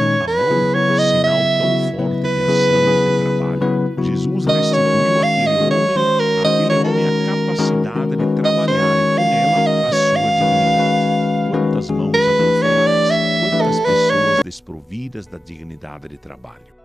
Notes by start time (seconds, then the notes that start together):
Already playing: C#5
0.01 A#2 D#3 G#3 C#4 D#4
0.15 C#4 G#4
0.27 B4
0.39 C#4 F4
0.50 C#3 F#3 B3 E4 G#4
0.74 C#3 F#3 B3 E4 B4 C#5
0.89 C#3 F#3 B3 E4 G#4
0.98 D#5
1.24 E5
1.63 C#3 F#3 B3 E4 F#4
1.87 E4 G#4
1.98 C#3 F#3 B3 E4 B4
2.25 B4
2.48 C#3 F#3 B3 E4 G#4
2.73 C#3 F#3 B3 E4 G#4
2.86 C#3 F#3 B3 E4 G#4
3.61 C#3 F#3 B3 E4 B4
3.86 E4 F#4
3.98 C#3 F#3 B3 E4 F#4
4.47 D#3 G#3 C#4 F#4 A#4 D#5
4.71 D#3 G#3 C#4 F#4 C#5
4.85 D#3 G#3 C#4 F#4 A#4
5.23 F5
5.46 D#5
5.60 D#3 G#3 C#4 F#4 G#4
5.71 C#5
5.85 F#4 A#4
5.95 D#3 G#3 C#4 F#4 C5 C#5
6.20 A#4
6.45 D#3 G#3 C#4 F#4 C5 D#5
6.70 D#3 G#3 C#4 F#4 A#4 C#5
6.84 D#3 G#3 C#4 F#4 A#4
7.58 D#3 G#3 C#4 F#4 A#4
7.84 F#4 A#4
7.95 D#3 G#3 C#4 F#4 A#4
8.19 D#3 G#3 C#4 F#4 B4
8.45 D#5
8.68 D#3 G#3 C#4 F#4 B4 C#5
8.82 D#3 G#3 C#4 F#4 A#4
9.18 F5
9.56 D#3 G#3 C#4 F#4 A#4
9.66 D#5
9.91 D#3 G#3 C#4 F#4 B4 C#5
10.16 F5
10.41 D#3 G#3 C#4 F#4 B4
10.66 D#3 G#3 C#4 F#4 B4
10.78 D#3 G#3 C#4 F#4 B4
11.53 D#3 G#3 C#4 F#4 B4
11.79 F#4 G#4
11.89 D#3 G#3 C#4 F#4 G#4
12.14 B4
12.39 E3 A3 D4 G4 B4
12.62 E3 A3 D4 G4 C#5 D5
12.77 E3 A3 D4 G4 C#5
12.87 D5
13.10 E5
13.52 E3 A3 D4 G4 B4
13.61 A4
13.76 G4 C#5
13.85 E3 A3 D4 G4 B4 D5
14.10 C#5
14.37 G#3 C#4 D4 F#4